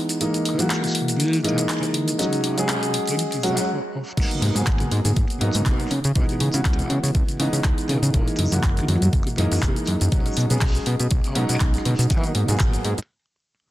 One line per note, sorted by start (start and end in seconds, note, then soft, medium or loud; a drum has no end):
0.00 0.17 E3 medium
0.00 0.18 G#3 medium
0.00 0.18 B3 medium
0.00 0.18 D#4 loud
0.09 closed hi-hat soft
0.09 shaker medium
0.20 0.56 E3 medium
0.20 0.56 G#3 medium
0.20 0.56 A#3 medium
0.20 0.56 D#4 loud
0.20 closed hi-hat medium
0.20 shaker soft
0.34 closed hi-hat soft
0.34 shaker soft
0.45 open hi-hat loud
0.58 1.41 E3 medium
0.58 1.42 G#3 medium
0.58 1.42 A#3 medium
0.58 1.42 F#4 medium
0.58 closed hi-hat soft
0.58 shaker medium
0.70 clap loud
0.70 closed hi-hat medium
0.70 shaker medium
0.84 closed hi-hat soft
0.84 shaker soft
0.95 open hi-hat loud
1.08 closed hi-hat soft
1.08 shaker medium
1.20 closed hi-hat medium
1.20 shaker medium
1.33 closed hi-hat soft
1.33 shaker soft
1.43 2.16 E3 loud
1.43 2.16 G#3 medium
1.43 2.16 A#3 medium
1.43 2.17 D#4 loud
1.43 open hi-hat loud
1.58 closed hi-hat soft
1.58 shaker medium
1.69 clap loud
1.69 closed hi-hat medium
1.69 shaker medium
1.83 closed hi-hat soft
1.83 shaker soft
1.94 open hi-hat loud
2.08 closed hi-hat soft
2.08 shaker medium
2.19 2.54 F#3 medium
2.19 2.54 G#3 medium
2.19 2.54 C#4 medium
2.19 2.54 D#4 loud
2.19 closed hi-hat medium
2.19 shaker medium
2.33 closed hi-hat soft
2.33 shaker soft
2.44 open hi-hat loud
2.57 3.40 F#3 medium
2.57 3.40 G#3 medium
2.57 3.41 C#4 medium
2.57 3.41 G#4 loud
2.57 closed hi-hat soft
2.57 shaker medium
2.69 clap loud
2.69 closed hi-hat medium
2.69 shaker medium
2.83 closed hi-hat soft
2.83 shaker soft
2.94 open hi-hat loud
3.08 closed hi-hat soft
3.08 shaker medium
3.19 closed hi-hat medium
3.19 shaker medium
3.32 closed hi-hat soft
3.32 shaker soft
3.43 3.53 F#3 medium
3.43 3.53 G#3 medium
3.43 3.54 C#4 medium
3.43 3.54 F#4 loud
3.43 open hi-hat loud
3.56 3.67 F#3 medium
3.56 3.68 G#3 medium
3.56 3.68 C#4 medium
3.56 3.68 F#4 loud
3.56 closed hi-hat soft
3.56 shaker medium
4.17 4.26 G#1 loud
4.17 4.52 F#3 medium
4.17 4.52 A#3 medium
4.17 4.53 B3 medium
4.17 4.53 D#4 loud
4.17 kick loud
4.17 closed hi-hat loud
4.17 crash loud
4.17 shaker medium
4.31 closed hi-hat soft
4.31 shaker soft
4.42 4.51 G#2 medium
4.42 open hi-hat loud
4.55 4.63 G#2 loud
4.55 5.38 F#3 medium
4.55 5.38 A#3 medium
4.55 5.39 B3 medium
4.55 5.39 G#4 medium
4.55 closed hi-hat soft
4.55 shaker medium
4.67 4.84 G#1 medium
4.67 kick loud
4.67 clap loud
4.67 closed hi-hat loud
4.67 shaker medium
4.80 closed hi-hat soft
4.80 shaker soft
4.91 5.00 G#2 loud
4.91 open hi-hat loud
5.05 5.12 G#2 loud
5.05 closed hi-hat soft
5.05 shaker medium
5.16 5.25 G#1 loud
5.16 kick loud
5.16 closed hi-hat loud
5.16 shaker medium
5.30 closed hi-hat soft
5.30 shaker soft
5.41 5.50 G#2 loud
5.41 5.89 F#3 loud
5.41 5.89 A#3 medium
5.41 5.89 B3 medium
5.41 5.90 D#4 loud
5.41 open hi-hat loud
5.55 5.62 G#2 medium
5.55 closed hi-hat soft
5.55 shaker medium
5.66 5.75 G#1 medium
5.66 kick loud
5.66 clap loud
5.66 closed hi-hat medium
5.66 shaker medium
5.80 closed hi-hat soft
5.80 shaker soft
5.91 6.00 C#3 medium
5.91 open hi-hat loud
6.04 6.12 C#3 loud
6.04 closed hi-hat soft
6.04 shaker medium
6.15 6.24 C#2 loud
6.15 6.50 E3 medium
6.15 6.51 G#3 medium
6.15 6.51 B3 medium
6.15 6.51 D#4 loud
6.15 kick loud
6.15 closed hi-hat medium
6.15 shaker medium
6.29 closed hi-hat soft
6.29 shaker soft
6.40 6.49 C#3 medium
6.40 open hi-hat loud
6.53 6.61 C#3 medium
6.53 7.36 E3 medium
6.53 7.37 G#3 medium
6.53 7.37 B3 medium
6.53 7.37 F#4 loud
6.53 closed hi-hat soft
6.53 shaker medium
6.65 6.82 C#2 medium
6.65 kick loud
6.65 clap loud
6.65 closed hi-hat medium
6.65 shaker medium
6.79 closed hi-hat soft
6.79 shaker soft
6.90 6.99 C#3 loud
6.90 open hi-hat loud
7.03 7.11 C#3 loud
7.03 closed hi-hat soft
7.03 shaker medium
7.15 7.24 C#2 loud
7.15 kick loud
7.15 closed hi-hat medium
7.15 shaker medium
7.28 7.37 C#3 soft
7.28 closed hi-hat soft
7.28 shaker soft
7.39 7.48 C#3 medium
7.39 8.11 E3 loud
7.39 8.12 G#3 medium
7.39 8.12 B3 medium
7.39 8.12 D#4 loud
7.39 open hi-hat loud
7.53 7.60 C#3 medium
7.53 closed hi-hat soft
7.53 shaker medium
7.64 7.73 C#2 medium
7.64 kick loud
7.64 clap loud
7.64 closed hi-hat loud
7.64 shaker medium
7.78 closed hi-hat soft
7.78 shaker soft
7.89 7.98 C#3 medium
7.89 open hi-hat loud
8.02 8.10 C#3 loud
8.02 closed hi-hat soft
8.02 shaker medium
8.14 8.23 F#1 loud
8.14 8.49 E3 medium
8.14 8.49 G#3 medium
8.14 8.49 A#3 medium
8.14 8.50 D#4 loud
8.14 kick loud
8.14 closed hi-hat medium
8.14 shaker medium
8.28 closed hi-hat soft
8.28 shaker soft
8.39 8.47 F#2 medium
8.39 open hi-hat loud
8.52 8.59 F#2 loud
8.52 9.35 E3 medium
8.52 9.35 G#3 medium
8.52 9.36 A#3 medium
8.52 9.36 F#4 loud
8.52 closed hi-hat soft
8.52 shaker medium
8.63 8.80 F#1 loud
8.63 kick loud
8.63 clap loud
8.63 closed hi-hat medium
8.63 shaker medium
8.77 closed hi-hat soft
8.77 shaker soft
8.88 8.97 F#2 loud
8.88 open hi-hat loud
9.02 9.09 F#2 loud
9.02 closed hi-hat soft
9.02 shaker medium
9.13 9.22 F#1 loud
9.13 kick loud
9.13 closed hi-hat medium
9.13 shaker medium
9.27 closed hi-hat soft
9.27 shaker soft
9.37 9.47 F#2 loud
9.37 10.09 E3 loud
9.37 10.10 G#3 medium
9.37 10.10 A#3 medium
9.37 10.10 D#4 loud
9.37 open hi-hat loud
9.52 9.59 F#2 medium
9.52 closed hi-hat soft
9.52 shaker medium
9.62 9.71 F#1 medium
9.62 kick loud
9.62 clap loud
9.62 closed hi-hat medium
9.62 shaker medium
9.76 closed hi-hat soft
9.76 shaker soft
9.87 9.97 F#2 medium
9.87 open hi-hat loud
10.01 10.09 F#2 loud
10.01 closed hi-hat soft
10.01 shaker medium
10.12 10.21 B1 loud
10.12 10.47 F#3 medium
10.12 10.47 G#3 medium
10.12 10.47 C#4 medium
10.12 10.48 D#4 loud
10.12 kick loud
10.12 closed hi-hat medium
10.12 shaker medium
10.26 closed hi-hat soft
10.26 shaker soft
10.37 10.46 B2 medium
10.37 open hi-hat loud
10.49 10.58 B2 medium
10.49 11.33 F#3 medium
10.49 11.33 G#3 medium
10.49 11.34 C#4 medium
10.49 11.34 G#4 medium
10.49 closed hi-hat soft
10.49 shaker medium
10.61 10.79 B1 medium
10.61 kick loud
10.61 clap loud
10.61 closed hi-hat medium
10.61 shaker medium
10.75 closed hi-hat soft
10.75 shaker soft
10.86 10.95 B2 loud
10.86 open hi-hat loud
11.00 11.07 B2 medium
11.00 closed hi-hat soft
11.00 shaker medium
11.11 11.20 B1 loud
11.11 kick loud
11.11 closed hi-hat medium
11.11 shaker medium
11.24 11.34 B2 soft
11.24 closed hi-hat soft
11.24 shaker soft
11.35 11.45 B2 loud
11.35 12.07 F#3 loud
11.35 12.08 G#3 medium
11.35 12.08 C#4 medium
11.35 12.08 D#4 loud
11.35 open hi-hat loud
11.49 11.57 B2 medium
11.49 closed hi-hat soft
11.49 shaker medium
11.60 11.78 B1 medium
11.60 kick loud
11.60 clap loud
11.60 closed hi-hat medium
11.60 shaker medium
11.74 closed hi-hat soft
11.74 shaker soft
11.85 11.95 B2 medium
11.85 open hi-hat loud
11.99 12.06 B2 medium
11.99 closed hi-hat soft
11.99 shaker medium
12.10 12.19 G#1 loud
12.10 12.45 F#3 medium
12.10 12.46 A#3 medium
12.10 12.46 B3 medium
12.10 12.46 D#4 loud
12.10 kick loud
12.10 closed hi-hat medium
12.10 shaker medium
12.24 closed hi-hat soft
12.24 shaker soft
12.35 12.44 G#2 medium
12.35 open hi-hat loud
12.48 12.56 G#2 loud
12.48 13.02 F#3 medium
12.48 13.02 A#3 medium
12.48 13.02 B3 medium
12.48 13.02 G#4 loud
12.48 closed hi-hat soft
12.48 shaker medium
12.59 12.77 G#1 loud
12.59 kick loud
12.59 clap loud
12.59 closed hi-hat medium
12.59 shaker medium
12.73 closed hi-hat soft
12.73 shaker soft
12.85 12.94 G#2 loud
12.85 open hi-hat loud
12.98 13.02 G#2 loud
12.98 closed hi-hat soft
12.98 shaker medium